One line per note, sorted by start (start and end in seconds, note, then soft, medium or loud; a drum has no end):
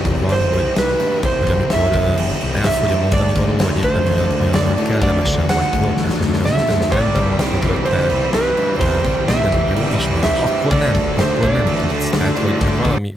0.00 0.96 C3 loud
0.00 0.97 E3 loud
0.00 0.97 G3 loud
0.00 0.98 C4 loud
0.00 3.09 C4 medium
0.00 0.98 E4 loud
0.00 3.08 E4 medium
0.00 3.09 G4 medium
0.00 0.32 D5 loud
0.00 3.09 E5 medium
0.05 0.21 C2 loud
0.05 kick medium
0.05 tambourine medium
0.05 crash medium
0.17 tambourine soft
0.28 0.45 G1 loud
0.28 0.78 C5 loud
0.28 crash medium
0.40 tambourine medium
0.52 0.69 C2 medium
0.52 crash medium
0.64 tambourine soft
0.76 0.93 C2 loud
0.76 1.21 B4 medium
0.76 snare loud
0.76 tambourine medium
0.76 crash medium
0.88 snare soft
0.99 1.16 G2 medium
0.99 1.22 C3 medium
0.99 1.22 E3 medium
0.99 1.22 G3 medium
0.99 1.21 C4 medium
0.99 1.21 E4 medium
0.99 tambourine medium
0.99 crash medium
1.23 1.40 C2 loud
1.23 2.87 C3 medium
1.23 2.88 E3 medium
1.23 2.88 G3 medium
1.23 2.88 C4 loud
1.23 2.87 E4 loud
1.23 1.73 C5 loud
1.23 kick loud
1.23 tambourine soft
1.23 crash medium
1.36 tambourine soft
1.46 1.63 C2 loud
1.46 kick medium
1.46 tambourine medium
1.46 crash medium
1.70 1.88 C2 medium
1.70 2.65 E5 loud
1.70 snare loud
1.70 tambourine loud
1.70 crash medium
1.93 2.10 C2 medium
1.93 kick medium
1.93 tambourine medium
1.93 crash medium
2.07 tambourine soft
2.17 2.35 G1 loud
2.17 crash loud
2.30 tambourine medium
2.41 2.59 C2 loud
2.41 tambourine soft
2.41 crash medium
2.53 tambourine soft
2.64 2.82 C2 loud
2.64 3.14 E5 loud
2.64 snare loud
2.64 tambourine loud
2.64 crash loud
2.88 3.06 G2 medium
2.88 3.12 C3 medium
2.88 3.11 E3 medium
2.88 3.11 G3 medium
2.88 3.11 C4 medium
2.88 3.10 E4 loud
2.88 tambourine medium
2.88 crash medium
3.11 3.29 D2 loud
3.11 4.77 D3 loud
3.11 6.88 A3 medium
3.11 4.77 A3 loud
3.11 6.88 D4 medium
3.11 4.76 D4 medium
3.11 6.88 F#4 medium
3.11 4.75 F#4 loud
3.11 6.88 A4 medium
3.11 3.84 D5 loud
3.11 kick loud
3.11 crash medium
3.24 tambourine soft
3.35 3.52 D2 medium
3.35 kick medium
3.35 snare soft
3.35 tambourine medium
3.35 crash medium
3.59 3.77 D2 loud
3.59 snare loud
3.59 tambourine loud
3.59 crash medium
3.83 4.00 D2 loud
3.83 4.51 C5 loud
3.83 kick medium
3.83 tambourine medium
3.83 crash medium
3.95 tambourine soft
4.06 4.24 A1 medium
4.06 crash medium
4.18 tambourine medium
4.30 4.47 D2 loud
4.30 crash medium
4.42 tambourine soft
4.53 4.71 D2 loud
4.53 4.99 D5 loud
4.53 snare loud
4.53 tambourine loud
4.53 crash medium
4.76 4.95 A2 medium
4.76 4.98 D3 medium
4.76 4.99 A3 medium
4.76 5.00 D4 medium
4.76 4.99 F#4 loud
4.76 tambourine medium
4.76 crash medium
4.99 5.19 D2 loud
4.99 6.65 D3 loud
4.99 6.66 A3 loud
4.99 6.66 D4 medium
4.99 6.66 F#4 loud
4.99 5.47 D5 loud
4.99 kick loud
4.99 tambourine soft
4.99 crash medium
5.24 5.42 D2 medium
5.24 kick medium
5.24 snare soft
5.24 tambourine medium
5.24 crash medium
5.37 tambourine soft
5.49 5.66 D2 loud
5.49 6.45 F#5 loud
5.49 snare loud
5.49 tambourine loud
5.49 crash loud
5.73 5.90 D2 loud
5.73 kick medium
5.73 tambourine medium
5.73 crash medium
5.86 tambourine soft
5.97 6.14 A1 loud
5.97 snare medium
5.97 tambourine soft
6.09 snare medium
6.09 tambourine medium
6.21 6.37 D2 medium
6.21 snare medium
6.33 snare medium
6.44 6.61 D2 medium
6.44 6.94 E5 loud
6.44 snare loud
6.44 tambourine loud
6.57 snare medium
6.67 6.85 D2 medium
6.67 6.91 D3 medium
6.67 6.91 A3 medium
6.67 6.90 D4 medium
6.67 6.90 F#4 medium
6.67 snare loud
6.67 tambourine medium
6.81 snare loud
6.90 7.09 C2 loud
6.90 8.56 C3 loud
6.90 8.10 C3 medium
6.90 8.57 E3 loud
6.90 10.67 G3 medium
6.90 8.57 G3 loud
6.90 10.67 C4 medium
6.90 8.56 C4 loud
6.90 10.67 E4 medium
6.90 10.67 G4 medium
6.90 7.61 D5 loud
6.90 kick loud
6.90 tambourine soft
6.90 crash loud
6.95 8.55 G4 loud
7.03 tambourine soft
7.15 7.32 C2 medium
7.15 7.86 G3 medium
7.15 kick medium
7.15 tambourine medium
7.15 crash medium
7.39 7.56 C2 medium
7.39 8.32 C4 medium
7.39 snare loud
7.39 tambourine loud
7.39 crash loud
7.61 7.80 C2 loud
7.61 8.09 E3 medium
7.61 7.85 C5 loud
7.61 kick medium
7.61 tambourine medium
7.61 crash medium
7.75 tambourine soft
7.85 8.04 G1 loud
7.85 9.05 G3 medium
7.85 8.33 C5 medium
7.85 crash medium
7.98 tambourine medium
8.10 8.27 C2 loud
8.10 8.55 E3 medium
8.10 crash medium
8.22 tambourine soft
8.33 8.51 C2 loud
8.33 9.26 C4 medium
8.33 8.79 B4 loud
8.33 snare loud
8.33 tambourine loud
8.33 crash medium
8.56 8.75 G2 medium
8.56 8.78 C3 medium
8.56 9.51 E3 medium
8.56 8.79 E3 medium
8.56 8.80 G3 medium
8.56 8.80 C4 loud
8.56 8.80 G4 medium
8.56 tambourine medium
8.56 crash medium
8.79 8.98 C2 loud
8.79 10.45 C3 loud
8.79 10.00 C3 medium
8.79 10.45 E3 loud
8.79 10.46 G3 loud
8.79 10.46 C4 loud
8.79 10.46 G4 loud
8.79 9.29 C5 loud
8.79 kick loud
8.79 tambourine soft
8.79 crash medium
8.94 tambourine soft
9.04 9.22 C2 medium
9.04 9.74 G3 medium
9.04 kick medium
9.04 tambourine medium
9.04 crash medium
9.28 9.46 C2 loud
9.28 10.21 C4 medium
9.28 10.19 E5 loud
9.28 snare loud
9.28 tambourine loud
9.28 crash medium
9.52 9.69 C2 loud
9.52 9.99 E3 medium
9.52 kick medium
9.52 crash medium
9.65 tambourine soft
9.75 9.92 G1 loud
9.75 10.71 G3 medium
9.75 crash medium
9.88 tambourine medium
9.98 10.16 C2 loud
9.98 10.46 E3 medium
9.98 crash medium
10.12 tambourine soft
10.22 10.40 C2 loud
10.22 10.71 C4 medium
10.22 10.68 E5 loud
10.22 snare loud
10.22 tambourine loud
10.22 crash loud
10.35 snare soft
10.46 10.63 G2 medium
10.46 10.71 E3 medium
10.46 10.71 G3 medium
10.46 10.70 C4 loud
10.46 10.70 G4 loud
10.46 tambourine medium
10.46 crash medium
10.50 10.71 C3 medium
10.71 10.88 D2 loud
10.71 12.36 D3 loud
10.71 11.41 D3 medium
10.71 12.36 A3 loud
10.71 12.98 A3 medium
10.71 12.98 D4 medium
10.71 12.35 D4 loud
10.71 12.98 F#4 medium
10.71 12.34 F#4 loud
10.71 12.98 A4 medium
10.71 11.20 D5 loud
10.71 kick loud
10.71 tambourine soft
10.71 crash loud
10.83 tambourine soft
10.93 11.12 D2 medium
10.93 11.65 A3 medium
10.93 kick medium
10.93 tambourine medium
10.93 crash medium
11.17 11.34 D2 loud
11.17 12.11 D4 medium
11.17 11.42 C5 loud
11.17 snare loud
11.17 tambourine medium
11.17 crash medium
11.42 11.60 D2 loud
11.42 11.89 D3 medium
11.42 12.98 D5 medium
11.42 kick medium
11.42 crash medium
11.55 tambourine soft
11.65 11.82 A1 loud
11.65 12.82 A3 medium
11.65 crash medium
11.77 tambourine medium
11.90 12.07 D2 medium
11.90 12.35 D3 medium
11.90 crash medium
12.01 tambourine soft
12.12 12.30 D2 loud
12.12 12.98 D4 medium
12.12 12.26 D5 medium
12.12 snare loud
12.12 tambourine medium
12.12 crash loud
12.27 12.98 C5 loud
12.35 12.55 A2 loud
12.35 12.59 D3 medium
12.35 12.58 D3 medium
12.35 12.60 A3 medium
12.35 12.59 D4 medium
12.35 12.59 F#4 medium
12.35 tambourine medium
12.35 crash medium
12.59 12.78 D2 loud
12.59 12.98 D3 loud
12.59 12.98 D3 medium
12.59 12.98 A3 loud
12.59 12.98 D4 loud
12.59 12.98 F#4 loud
12.59 kick loud
12.59 tambourine soft
12.59 crash medium
12.73 tambourine soft
12.83 12.98 D2 medium
12.83 12.98 A3 medium
12.83 kick medium
12.83 tambourine medium
12.83 crash medium